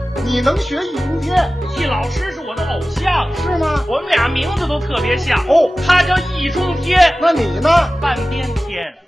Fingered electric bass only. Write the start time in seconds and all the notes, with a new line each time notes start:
Already playing: A#1
0.18 F#1
0.98 F#1
1.37 C#2
1.78 F#1
2.58 E1
2.97 G#1
3.38 E1
4.18 E1
4.57 B1
4.98 E1
5.78 F#1
6.17 A#1
6.58 F#1
7.38 F#1
7.77 C#2
8.18 F#1